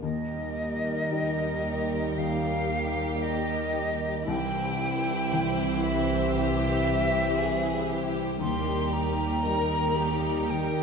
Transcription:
0.02 1.08 D#2 medium
0.02 4.24 D#2 medium
0.02 2.16 D#3 medium
0.02 4.24 G3 medium
0.02 4.24 D#4 medium
0.02 4.23 G4 medium
0.02 4.23 A#4 medium
0.02 2.20 D#5 medium
0.29 4.19 A#3 soft
0.57 1.64 D#4 soft
0.84 1.37 A#4 soft
1.11 4.23 G3 soft
1.11 4.24 D#4 soft
1.11 4.24 G4 soft
1.11 5.01 G5 soft
1.38 2.95 A#4 soft
1.65 2.42 D#4 soft
2.17 4.31 D#3 medium
2.17 4.24 G4 medium
2.17 3.24 F5 medium
2.43 3.74 D#4 soft
2.96 3.47 A#4 soft
3.22 4.27 D#5 medium
3.49 4.31 A#4 medium
3.75 4.31 D#4 soft
4.27 8.41 C2 medium
4.27 5.29 C2 medium
4.27 6.34 C3 medium
4.27 8.37 E3 medium
4.27 6.31 E4 medium
4.27 8.37 E4 medium
4.27 8.37 G4 medium
4.27 8.41 C5 medium
4.27 5.85 G5 loud
4.54 6.09 C4 medium
5.06 5.57 E4 medium
5.33 8.37 E3 soft
5.33 8.37 E4 soft
5.33 7.37 C5 medium
5.33 8.38 G5 medium
5.58 7.11 E4 medium
5.83 6.35 E5 medium
6.10 6.85 C4 medium
6.35 8.45 C3 medium
6.35 7.38 G4 medium
6.35 8.10 E5 loud
6.86 8.13 C4 medium
7.12 7.62 E4 medium
7.38 7.89 G#4 medium
7.38 8.45 C5 medium
7.63 8.45 E4 medium
7.88 8.65 G3 soft
7.88 8.40 G4 medium
8.14 8.44 C4 medium
8.40 10.83 D#2 medium
8.40 9.42 D#2 medium
8.40 10.48 D#3 medium
8.40 10.83 G3 medium
8.40 10.83 D#4 medium
8.40 10.83 G4 medium
8.40 9.43 G4 medium
8.40 10.83 A#4 medium
8.40 8.94 C6 loud
8.66 10.21 G3 soft
8.91 9.95 D#4 soft
8.91 10.52 A#5 loud
9.17 9.69 A#4 medium
9.44 10.83 G3 soft
9.44 10.83 D#4 soft
9.44 10.83 G4 soft
9.44 9.96 A#4 medium
9.70 10.83 A#4 soft
9.96 10.75 D#4 soft
9.96 10.49 G4 medium
10.22 10.83 G3 soft
10.49 10.83 D#3 soft
10.49 10.83 A#4 medium
10.49 10.83 G5 medium
10.77 10.83 D#4 soft

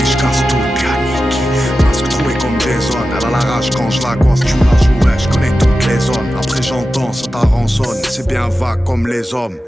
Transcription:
0.00 4.12 C2 loud
0.00 4.41 C2 loud
0.00 2.16 C3 medium
0.00 4.12 C3 loud
0.00 3.94 F3 loud
0.00 1.91 G#3 medium
0.00 0.63 C4 medium
0.00 0.17 D#4 loud
0.00 1.15 F4 loud
0.00 1.65 F4 medium
0.00 3.94 F4 loud
0.00 0.17 G#4 loud
0.00 1.16 G#4 loud
0.00 1.40 G#4 loud
0.00 3.94 G#4 loud
0.00 0.14 F5 loud
0.00 1.12 F5 loud
0.00 0.38 G#5 loud
0.00 1.15 G#5 loud
0.14 0.23 C3 medium
0.14 0.65 D4 loud
0.14 0.66 G4 loud
0.14 0.54 F5 loud
0.34 0.43 C3 medium
0.34 0.79 G#5 loud
0.53 0.61 C3 medium
0.64 2.66 C4 loud
0.64 1.16 F4 loud
0.64 1.04 F5 loud
0.73 0.81 C3 medium
0.82 0.91 C3 medium
0.89 1.01 C3 medium
0.89 1.29 G#5 loud
1.02 1.10 C3 medium
1.13 4.29 D#4 loud
1.13 4.40 D#4 medium
1.13 2.67 G#4 loud
1.13 1.65 G#4 loud
1.13 4.44 C5 loud
1.13 4.26 D#5 loud
1.13 4.40 D#5 loud
1.13 1.54 F5 loud
1.22 1.30 C3 medium
1.31 1.40 C3 medium
1.40 1.50 C3 medium
1.40 1.80 G#4 medium
1.51 1.61 C3 medium
1.62 1.72 C3 medium
1.62 2.05 F4 medium
1.62 2.16 A#4 loud
1.73 1.80 C3 medium
1.82 1.91 C3 loud
1.91 2.01 C3 medium
1.91 2.32 G#3 medium
2.03 2.11 C3 medium
2.12 2.21 C3 loud
2.16 2.59 C3 medium
2.16 2.69 C5 medium
2.23 2.32 C3 loud
2.33 2.43 C3 loud
2.43 2.54 C3 medium
2.43 2.87 G#3 medium
2.55 2.63 C3 loud
2.65 2.75 C3 loud
2.65 3.15 C3 medium
2.65 4.12 C4 medium
2.65 4.13 G#4 medium
2.71 3.58 G#4 loud
2.76 2.87 C3 loud
2.88 2.99 C3 loud
2.99 3.10 C3 loud
2.99 3.46 G#3 medium
3.11 3.22 C3 loud
3.23 3.35 C3 loud
3.28 3.76 C3 medium
3.36 3.46 C3 loud
3.47 3.57 C3 loud
3.55 3.69 C3 loud
3.55 4.05 G#3 medium
3.70 3.82 C3 loud
3.83 3.95 C3 loud
3.83 4.34 C3 medium
3.96 4.07 C3 loud
4.08 4.18 C3 loud
4.16 4.29 C3 loud
4.16 4.44 G#3 medium
4.30 4.40 C3 loud
4.43 8.01 C2 loud
4.43 8.01 C2 medium
4.43 8.01 C3 loud
4.43 4.51 C3 loud
4.43 8.02 G3 loud
4.43 8.03 G3 loud
4.43 8.01 C4 medium
4.43 8.01 D#4 medium
4.43 8.03 D#4 medium
4.43 8.01 G4 medium
4.43 8.02 G4 medium
4.43 8.04 G4 loud
4.43 8.00 C5 loud
4.43 4.71 C5 medium
4.43 8.01 D#5 loud
4.43 concert bass drum medium
4.43 crash medium
4.51 4.58 C3 medium
4.51 8.08 C3 medium
4.58 4.65 C3 medium
4.58 8.15 G3 medium
4.65 4.72 C3 medium
4.65 8.22 G4 medium
4.72 4.79 C3 loud
4.72 8.29 C5 medium
4.79 4.87 C3 medium
4.79 8.36 G5 medium
4.87 4.94 C3 medium
4.94 5.00 C3 loud
5.00 5.07 C3 medium
5.07 5.14 C3 medium
5.14 5.21 C3 loud
5.21 5.28 C3 medium
5.28 5.35 C3 loud
5.35 5.42 C3 medium
5.42 5.49 C3 medium
5.49 5.55 C3 medium
5.55 5.62 C3 loud
5.62 5.69 C3 medium
5.70 5.77 C3 loud
5.77 5.84 C3 medium
5.85 5.91 C3 loud
5.91 5.98 C3 medium
5.98 6.05 C3 loud
6.05 6.12 C3 medium
6.12 6.19 C3 loud
6.19 6.26 C3 medium
6.26 6.33 C3 medium
6.33 6.40 C3 medium
6.40 6.47 C3 loud
6.47 6.54 C3 medium
6.55 6.62 C3 loud
6.62 6.69 C3 medium
6.69 6.76 C3 loud
6.76 6.83 C3 medium
6.83 6.89 C3 loud
6.89 6.96 C3 loud
6.96 7.03 C3 loud
7.03 7.10 C3 medium
7.10 7.17 C3 medium
7.17 7.24 C3 medium
7.24 7.31 C3 loud
7.31 7.38 C3 medium
7.38 7.45 C3 loud
7.46 7.52 C3 medium
7.52 7.59 C3 loud
7.59 7.66 C3 loud
7.66 7.73 C3 loud
7.74 7.80 C3 medium
7.80 7.87 C3 medium
7.87 7.93 C3 medium
7.93 8.00 C3 medium

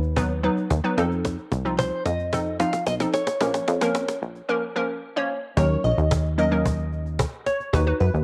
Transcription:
0.00 0.49 D#2 medium
0.00 0.40 B4 medium
0.00 cajon slap soft
0.16 0.31 F#3 medium
0.16 0.31 B3 medium
0.16 0.31 D#4 medium
0.16 0.31 B4 loud
0.16 cajon bass loud
0.16 cajon slap medium
0.30 cajon slap soft
0.43 0.65 F#3 medium
0.43 0.65 B3 medium
0.43 0.65 D#4 medium
0.43 0.65 B4 loud
0.57 cajon slap soft
0.70 0.80 D#2 loud
0.70 cajon bass loud
0.70 cajon slap medium
0.84 0.98 F#3 medium
0.84 0.98 B3 medium
0.84 0.97 D#4 medium
0.84 0.98 B4 loud
0.84 cajon slap soft
0.97 1.37 F2 loud
0.97 1.52 F3 medium
0.97 1.52 C4 medium
0.97 1.52 D#4 medium
0.97 1.52 A4 loud
0.97 cajon slap medium
1.11 cajon slap soft
1.25 cajon bass loud
1.25 cajon slap medium
1.38 cajon slap soft
1.52 1.91 C2 loud
1.52 cajon slap medium
1.65 2.01 F3 medium
1.65 2.01 C4 medium
1.65 2.01 D#4 medium
1.65 2.01 F4 medium
1.65 cajon slap soft
1.79 2.04 C5 medium
1.79 cajon bass loud
1.79 cajon slap medium
1.92 cajon slap soft
2.06 2.65 F2 medium
2.06 2.56 D#5 loud
2.06 cajon slap loud
2.19 cajon slap soft
2.33 2.47 F3 medium
2.33 2.47 C4 medium
2.33 2.47 D#4 medium
2.33 2.47 A4 medium
2.33 cajon bass loud
2.33 cajon slap loud
2.46 cajon slap soft
2.59 2.81 F3 medium
2.59 2.81 C4 medium
2.59 2.81 D#4 medium
2.59 2.81 F4 medium
2.59 2.85 F5 loud
2.59 cajon slap loud
2.73 cajon slap loud
2.87 3.06 B1 loud
2.87 2.94 D#5 loud
2.87 cajon bass loud
2.87 cajon slap loud
3.00 3.22 F3 medium
3.00 3.22 C4 medium
3.00 3.22 D#4 medium
3.00 3.22 A4 medium
3.00 cajon slap loud
3.14 4.18 C#5 medium
3.14 cajon slap loud
3.27 cajon slap loud
3.41 3.61 A#1 loud
3.41 3.62 F3 medium
3.41 3.62 A#3 medium
3.41 3.62 C#4 medium
3.41 3.62 A#4 medium
3.41 cajon bass loud
3.41 cajon slap loud
3.54 cajon slap loud
3.68 4.07 F2 loud
3.68 cajon slap loud
3.81 4.17 F3 medium
3.81 4.17 A#3 medium
3.81 4.17 C#4 medium
3.81 4.17 A#4 loud
3.81 cajon slap loud
3.95 cajon slap loud
4.08 cajon slap loud
4.22 4.42 A#1 loud
4.22 cajon slap soft
4.35 cajon slap soft
4.49 4.63 F3 medium
4.49 4.63 A#3 medium
4.49 4.63 C#4 medium
4.49 4.63 A#4 loud
4.76 4.97 F3 medium
4.76 4.97 A#3 medium
4.76 4.97 C#4 medium
4.76 4.97 A#4 loud
5.16 5.38 F3 medium
5.16 5.38 A#3 medium
5.16 5.38 C#4 medium
5.16 5.38 C#5 loud
5.57 5.77 D#2 loud
5.57 5.99 F#3 medium
5.57 6.00 A#3 medium
5.57 6.00 C#4 medium
5.57 6.00 D#4 medium
5.57 6.00 A#4 medium
5.57 5.79 C#5 loud
5.57 cajon bass loud
5.84 5.94 A#1 medium
5.84 6.06 D#5 medium
5.84 cajon slap soft
5.98 7.26 D#2 medium
5.98 cajon slap soft
6.11 cajon bass loud
6.11 cajon slap loud
6.25 cajon slap soft
6.38 6.45 F#3 medium
6.38 6.45 A#3 medium
6.38 6.45 C#4 medium
6.38 6.45 D#4 medium
6.38 6.45 A#4 medium
6.38 6.89 D#5 medium
6.38 cajon slap soft
6.51 7.08 F#3 medium
6.51 7.08 A#3 medium
6.51 7.08 C#4 medium
6.51 7.08 D#4 medium
6.51 7.09 A#4 medium
6.51 cajon slap soft
6.65 cajon bass loud
6.79 cajon slap soft
6.92 cajon slap soft
7.06 cajon slap soft
7.19 cajon bass loud
7.19 cajon slap loud
7.33 cajon slap soft
7.46 7.57 C#5 medium
7.46 cajon slap medium
7.60 cajon slap soft
7.73 7.93 D#2 loud
7.73 7.80 D#4 medium
7.73 7.80 F#4 medium
7.73 7.81 B4 loud
7.73 cajon bass loud
7.87 8.22 D#4 medium
7.87 8.22 F#4 medium
7.87 8.22 B4 medium
7.87 cajon slap soft
8.00 8.10 F#2 medium
8.00 8.11 B4 medium
8.00 cajon slap soft
8.14 8.24 D#2 medium
8.14 cajon slap soft

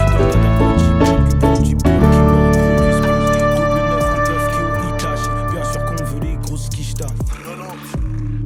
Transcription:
0.00 0.28 G1 loud
0.00 0.30 G4 medium
0.00 0.30 B4 medium
0.00 0.16 E5 loud
0.16 0.28 B3 medium
0.16 1.56 E4 medium
0.16 0.28 E4 medium
0.16 0.28 G4 medium
0.16 1.55 A4 medium
0.16 1.58 C#5 loud
0.34 0.70 A1 loud
0.34 0.97 A2 medium
0.60 0.69 C#4 medium
0.60 0.69 E4 medium
0.60 0.69 A4 medium
0.76 1.11 E2 medium
1.00 1.10 C#4 medium
1.00 1.11 E4 medium
1.00 1.11 A4 loud
1.17 1.53 C#2 loud
1.43 1.52 C#4 medium
1.43 1.53 E4 medium
1.43 1.53 A4 medium
1.59 1.81 D2 medium
1.85 1.99 E2 medium
1.85 1.94 C#4 medium
1.85 1.94 E4 medium
1.85 1.95 F#4 medium
1.99 6.38 D2 medium
1.99 6.36 F#3 medium
1.99 6.37 A3 medium
1.99 6.39 D4 medium
1.99 6.11 D5 loud
2.03 6.40 A4 medium

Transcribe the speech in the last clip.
Dans Dada OG pute, le produit pur qu'ils ne reproduisent plus. Double neuf en puff qui au Itachi. Bien sûr qu'on veut les grosses quichetas.